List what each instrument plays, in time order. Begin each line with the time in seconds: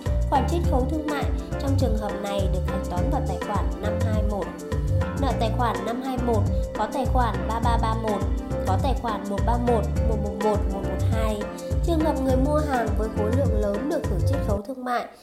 Already playing: ambient pad C4 G4 D5 A#5
0.06 fingered electric bass A#1, marimba D5, kick, cross-stick, high bongo, shaker
0.21 shaker
0.35 fingered electric bass D2, horn section D3 C4 F4, tine electric piano F3 A3 C4 D4, ambient pad F4 A5, marimba D5, cross-stick, low bongo, low conga, shaker
0.51 shaker
0.64 tine electric piano F3 A3 C4 D4, marimba C5, kick, low conga, shaker
0.79 shaker
0.93 marimba A4, shaker
1.08 tine electric piano F3 A3 C4 D4, horn section F3 D4 A4, marimba A4, cross-stick, shaker
1.21 kick, high bongo, shaker
1.38 horn section G3 E4 G4, shaker
1.51 fingered electric bass C2, horn section D3 C4 F4, tine electric piano F3 A3 C4 D4, marimba D5, low bongo, shaker
1.67 mid tom, high bongo, shaker
1.80 marimba C5, kick, low conga, shaker
1.97 shaker
2.09 horn section A2 F3 D4, tine electric piano F3 A3 C4 D4, cross-stick, high bongo, low bongo, shaker
2.26 marimba C5, shaker
2.39 fingered electric bass D2, kick, high bongo, shaker
2.54 shaker
2.68 fingered electric bass C2, horn section D3 C4 F4, tine electric piano F3 A3 C4 D4, marimba C5, cross-stick, low bongo, low conga, shaker
2.84 shaker
2.97 fingered electric bass D2, tine electric piano F3 A3 C4 D4, marimba C5, kick, low conga, shaker
3.12 shaker
3.26 marimba A4, open hi-hat, shaker
3.42 tine electric piano F3 A3 C4 D4, horn section F3 D4 A4, marimba D5, cross-stick, shaker
3.54 kick, high bongo, shaker
3.71 horn section G3 E4 G4, shaker
3.84 fingered electric bass F2, horn section D3 C4 F4, tine electric piano F3 A3 C4 D4, marimba C5, low bongo, shaker
4.00 cross-stick, mid tom, high bongo, shaker
4.13 marimba C5, kick, low conga, shaker
4.30 shaker
4.42 horn section A2 F3 D4, tine electric piano F3 A3 C4 D4, cross-stick, high bongo, low bongo, shaker
4.59 marimba A4, shaker
4.72 fingered electric bass D2, kick, cross-stick, high bongo, shaker
4.87 marimba C5, mid tom, shaker
5.01 fingered electric bass F2, horn section D3 C4 F4, tine electric piano F3 A3 C4 D4, cross-stick, low bongo, low conga, shaker
5.17 marimba A4, kick, shaker
5.30 fingered electric bass A#1, tine electric piano G3 A#3 C4 D4, ambient pad G4 D5 A#5, marimba C5, low conga, shaker
5.45 shaker
5.59 marimba A#4, shaker
5.75 tine electric piano G3 A#3 C4 D4, horn section A3 F4 A4, marimba A#4, cross-stick, shaker
5.87 high bongo, shaker
6.04 horn section D3 C4 G4, shaker
6.17 fingered electric bass C2, horn section D3 C4 F4, tine electric piano G3 A#3 C4 D4, marimba D5, low bongo, shaker
6.33 mid tom, high bongo, shaker
6.46 marimba C5, kick, low conga, shaker
6.63 shaker
6.75 horn section G2 F3 D4, tine electric piano G3 A#3 C4 D4, cross-stick, high bongo, low bongo, shaker
6.92 marimba C5, shaker
7.05 fingered electric bass A#1, kick, high bongo, shaker
7.20 shaker
7.34 fingered electric bass C2, horn section D3 C4 F4, tine electric piano G3 A#3 C4 D4, marimba C5, cross-stick, low bongo, low conga, shaker
7.50 shaker
7.63 fingered electric bass A#1, tine electric piano G3 A#3 C4 D4, marimba C5, ambient pad A5, kick, low conga, shaker
7.79 shaker
7.92 marimba A#4, shaker
8.08 tine electric piano G3 A#3 C4 D4, horn section A3 F4 A4, marimba D5, cross-stick, shaker
8.21 kick, high bongo, shaker
8.37 horn section D3 C4 G4, shaker
8.50 fingered electric bass C2, horn section D3 C4 F4, tine electric piano G3 A#3 C4 D4, marimba C5, low bongo, shaker
8.67 cross-stick, mid tom, high bongo, shaker
8.79 kick, low conga, shaker
8.96 shaker
9.08 horn section G2 F3 D4, tine electric piano G3 A#3 C4 D4, marimba D5, cross-stick, high bongo, low bongo, shaker
9.25 shaker
9.38 fingered electric bass A#1, marimba D5, kick, cross-stick, high bongo, shaker
9.53 shaker
9.66 fingered electric bass D2, horn section D3 C4 F4, tine electric piano F3 A3 C4 D4, ambient pad C4 F4 A5, marimba D5, cross-stick, low bongo, low conga, shaker
9.83 shaker
9.96 tine electric piano F3 A3 C4 D4, marimba C5, kick, low conga, shaker
10.12 shaker
10.25 marimba A4, shaker
10.41 tine electric piano F3 A3 C4 D4, horn section F3 D4 A4, marimba A4, cross-stick, shaker
10.54 kick, high bongo, shaker
10.70 horn section G3 E4 G4, shaker
10.83 fingered electric bass C2, horn section D3 C4 F4, tine electric piano F3 A3 C4 D4, marimba D5, low bongo, shaker
10.99 mid tom, high bongo, shaker
11.12 marimba C5, kick, low conga, shaker
11.29 shaker
11.41 horn section A2 F3 D4, tine electric piano F3 A3 C4 D4, cross-stick, high bongo, low bongo, shaker
11.58 marimba C5, shaker
11.71 fingered electric bass D2, kick, high bongo, shaker
11.86 shaker
11.99 fingered electric bass C2, horn section D3 C4 F4, tine electric piano F3 A3 C4 D4, ambient pad C5, marimba C5, cross-stick, low bongo, low conga, shaker
12.16 shaker
12.28 fingered electric bass D2, tine electric piano F3 A3 C4 D4, marimba C5, kick, low conga, shaker
12.45 shaker
12.58 marimba A4, open hi-hat, shaker
12.73 tine electric piano F3 A3 C4 D4, horn section F3 D4 A4, marimba D5, cross-stick, low bongo, shaker
12.87 kick, high bongo, shaker
13.03 horn section G3 E4 G4, shaker
13.16 fingered electric bass F2, horn section D3 C4 F4, tine electric piano F3 A3 C4 D4, marimba C5, low bongo, shaker
13.32 cross-stick, mid tom, high bongo, shaker
13.45 marimba C5, kick, low conga, shaker
13.62 shaker
13.74 horn section A2 F3 D4, tine electric piano F3 A3 C4 D4, cross-stick, high bongo, low bongo, shaker
13.91 marimba A4, shaker
14.04 fingered electric bass D2, kick, cross-stick, high bongo, shaker
14.19 marimba C5, mid tom, shaker
14.33 fingered electric bass A1, horn section D3 C4 F4, tine electric piano F3 A3 C4 D4, cross-stick, low bongo, low conga, shaker
14.49 marimba A4, kick, shaker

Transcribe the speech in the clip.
Khoản chiết khấu thương mại trong trường hợp này được hạch toán vào tài khoản 521. Nợ tài khoản 521 có tài khoản 3331 có tài khoản 131, 111, 112. Trường hợp người mua hàng với khối lượng lớn được hưởng chiết khấu thương mại,